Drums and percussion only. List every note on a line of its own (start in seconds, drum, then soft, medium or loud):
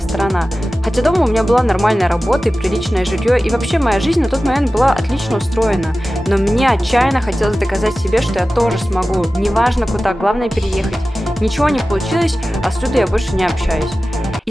0.09 open hi-hat loud
0.20 closed hi-hat medium
0.30 kick loud
0.30 closed hi-hat medium
0.41 closed hi-hat medium
0.51 open hi-hat loud
0.63 closed hi-hat medium
0.73 kick loud
0.73 closed hi-hat medium
0.84 closed hi-hat medium
0.94 open hi-hat loud
1.05 closed hi-hat medium
1.15 kick loud
1.15 closed hi-hat medium
1.26 closed hi-hat medium
1.36 open hi-hat loud
1.48 closed hi-hat medium
1.58 kick loud
1.58 closed hi-hat medium
1.69 closed hi-hat medium
1.79 open hi-hat loud
1.90 closed hi-hat medium
2.00 kick loud
2.00 closed hi-hat medium
2.11 closed hi-hat medium
2.22 open hi-hat loud
2.33 closed hi-hat medium
2.43 kick loud
2.43 closed hi-hat medium
2.54 closed hi-hat medium
2.64 open hi-hat loud
2.75 closed hi-hat medium
2.85 kick loud
2.85 closed hi-hat medium
2.97 closed hi-hat medium
3.07 open hi-hat loud
3.18 closed hi-hat soft
3.28 kick loud
3.28 closed hi-hat medium
3.39 closed hi-hat medium
3.49 open hi-hat loud
3.60 closed hi-hat soft
3.70 kick loud
3.70 closed hi-hat medium
3.82 closed hi-hat soft
3.92 open hi-hat loud
4.03 closed hi-hat soft
4.03 mid tom loud
4.13 kick loud
4.13 closed hi-hat medium
4.24 closed hi-hat medium
4.34 open hi-hat loud
4.45 closed hi-hat medium
4.56 kick loud
4.56 closed hi-hat medium
4.67 closed hi-hat medium
4.77 mid tom loud
4.77 open hi-hat loud
4.88 closed hi-hat soft
4.98 kick loud
4.98 closed hi-hat medium
5.09 closed hi-hat medium
5.19 open hi-hat loud
5.31 closed hi-hat soft
5.31 mid tom medium
5.41 kick loud
5.41 closed hi-hat medium
5.52 closed hi-hat medium
5.62 open hi-hat loud
5.73 closed hi-hat soft
5.73 mid tom loud
5.83 kick loud
5.83 closed hi-hat medium
5.94 closed hi-hat soft
6.04 open hi-hat loud
6.16 closed hi-hat soft
6.26 kick loud
6.26 closed hi-hat medium
6.37 closed hi-hat soft
6.47 mid tom medium
6.47 open hi-hat loud
6.58 closed hi-hat soft
6.68 kick loud
6.68 closed hi-hat medium
6.80 closed hi-hat medium
6.90 open hi-hat loud
7.01 closed hi-hat medium
7.01 mid tom medium
7.11 kick loud
7.11 closed hi-hat medium
7.22 closed hi-hat medium
7.32 open hi-hat medium
7.43 closed hi-hat medium
7.43 mid tom medium
7.53 kick loud
7.53 closed hi-hat medium
7.65 closed hi-hat medium
7.75 open hi-hat loud
7.86 closed hi-hat medium
7.96 kick loud
7.96 closed hi-hat medium
8.07 closed hi-hat medium
8.17 mid tom loud
8.17 open hi-hat loud
8.29 closed hi-hat medium
8.39 kick loud
8.39 closed hi-hat medium
8.50 closed hi-hat medium
8.60 open hi-hat loud
8.71 closed hi-hat medium
8.71 mid tom medium
8.81 kick loud
8.81 closed hi-hat medium
8.92 closed hi-hat medium
9.02 open hi-hat loud
9.14 closed hi-hat medium
9.14 mid tom medium
9.24 kick loud
9.24 closed hi-hat medium
9.35 closed hi-hat medium
9.45 open hi-hat loud
9.56 closed hi-hat medium
9.66 kick loud
9.66 closed hi-hat medium
9.77 closed hi-hat medium
9.88 mid tom medium
9.88 open hi-hat loud
9.99 closed hi-hat medium
10.51 kick loud
10.51 closed hi-hat medium
10.51 crash loud
10.63 closed hi-hat medium
10.73 open hi-hat loud
10.84 closed hi-hat medium
10.84 mid tom medium
10.94 kick loud
10.94 clap loud
10.94 closed hi-hat medium
11.05 closed hi-hat medium
11.15 open hi-hat loud
11.26 closed hi-hat medium
11.26 mid tom medium
11.36 kick loud
11.36 closed hi-hat medium
11.48 closed hi-hat medium
11.58 kick medium
11.58 mid tom medium
11.58 open hi-hat loud
11.69 closed hi-hat medium
11.79 kick loud
11.79 clap loud
11.79 closed hi-hat medium
11.90 closed hi-hat medium
12.00 open hi-hat loud
12.11 clap medium
12.11 closed hi-hat medium
12.11 mid tom medium
12.21 kick loud
12.21 closed hi-hat medium
12.33 closed hi-hat medium
12.43 open hi-hat loud
12.54 closed hi-hat medium
12.54 mid tom medium
12.64 kick loud
12.64 clap loud
12.64 closed hi-hat medium
12.75 closed hi-hat medium
12.85 open hi-hat loud
12.97 closed hi-hat medium
12.97 mid tom medium
13.07 kick loud
13.07 closed hi-hat medium
13.18 closed hi-hat medium
13.28 kick medium
13.28 mid tom medium
13.28 open hi-hat loud
13.39 closed hi-hat medium
13.49 kick loud
13.49 clap loud
13.49 closed hi-hat medium
13.60 closed hi-hat medium
13.70 open hi-hat loud
13.82 clap medium
13.82 closed hi-hat medium
13.82 mid tom medium
13.92 kick loud
13.92 closed hi-hat medium
14.03 closed hi-hat medium
14.13 open hi-hat loud
14.24 closed hi-hat medium
14.24 mid tom medium
14.34 kick loud
14.34 clap loud
14.34 closed hi-hat medium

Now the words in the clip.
сторона. Хотя дома у меня была нормальная работа и приличное жилье, и вообще моя жизнь на тот момент была отлично устроена. Но мне отчаянно хотелось доказать себе, что я тоже смогу. Неважно куда, главное переехать. Ничего не получилось, а с Людой я больше не общаюсь. И